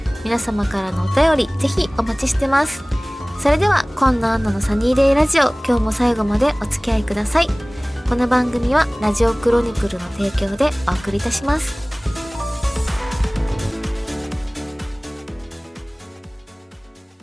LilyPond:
<<
  \new Staff \with { instrumentName = "Synth bell" } { \time 4/4 \key bes \dorian \tempo 4 = 105 g'''8 f'''8 f'''8 des'''16 des'''4.~ des'''16 bes'''8 | g'''8 f'''16 ees'''16 c'''8 des'''16 ees'''16 f'''4. g'''8 | f'''8 ees'''8 ees'''8 c'''16 c'''4.~ c'''16 r8 | r2. r8 c'''8~ |
c'''8 ees'''4~ ees'''16 f'''16 g'''4. aes'''8 | f'''4 ees'''8 bes''4. r4 | }
  \new Staff \with { instrumentName = "Tine electric piano" } { \time 4/4 \key bes \dorian <des' f' g' c''>4 r4. <c' des' f' g'>8 r4 | <des' f' g' des''>8 r8 <des' f' g' c''>8 r8 <des' f' g' c''>16 r16 <des' f' g' c''>8 r8 <des' f' g' c''>16 r16 | <des' ees' aes' c''>4 r4. <des' ees' aes' c''>8 r4 | <des' ees' aes' c''>8 r8 <des' ees' aes' c''>8 r8 <des' ees' aes' c''>16 r16 <des' ees' aes' c''>8 r8 <des' ees' aes' c''>16 r16 |
<c' ees' g' bes'>4 r4. <c' ees' g' bes'>8 r4 | <c' ees' g' c''>8 r8 <c' ees' g' bes'>8 r8 <c' ees' g' bes'>16 r16 <c' ees' g' bes'>8 r8 <c' ees' g' bes'>16 r16 | }
  \new Staff \with { instrumentName = "Analog synth bass" } { \clef bass \time 4/4 \key bes \dorian ees,8 ees,8 r8 g,8 ees,8 g,8 r16 des,16 aes,,16 bes,,16 | ees,8 ees,8 r8 f,8 g,8 ees,8 ees,8 f,,8 | bes,,8 bes,,8 r8 ees,8 bes,,8 ees,8 r16 aes,,16 g,,16 f,,16 | bes,,8 bes,,8 r8 des,8 ees,8 bes,,8 bes,,8 ees,8 |
aes,,8 aes,,8 r8 c,8 aes,,8 c,8 r16 g,,16 des,16 ees,16 | aes,,8 aes,,8 r8 bes,,8 c,8 aes,,8 r16 aes,,16 bes,,16 f,,16 | }
  \new DrumStaff \with { instrumentName = "Drums" } \drummode { \time 4/4 <hh bd>8 hh16 hh16 <hc bd sn>16 hh16 hh16 hh16 <hh bd>16 hh16 hh16 hh16 <hc bd sn>8 hh16 hh16 | <hh bd>16 hh16 hh16 hh16 <hc bd sn>16 hh16 hh16 hh16 <hh bd>8 hh16 hh16 <bd sn>16 tommh16 toml16 tomfh16 | <hh bd>8 hh16 hh16 <hc bd sn>16 hh16 hh16 hh16 <hh bd>8 hh16 hh16 <hc bd sn>8 hh16 hh16 | <hh bd>16 hh16 hh16 hh16 <hc bd sn>8 hh16 hh16 <hh bd>8 hh16 hh16 <hc bd sn>16 hh16 hh16 hh16 |
<hh bd>16 hh16 hh16 hh16 <hc bd sn>8 hh16 hh16 <hh bd>8 hh16 hh16 <hc bd sn>16 hh16 hh16 hh16 | <hh bd>16 hh16 hh16 hh16 <hc bd sn>8 hh16 hh16 <hh bd>8 hh16 hh16 <bd sn>16 tommh16 toml16 tomfh16 | }
>>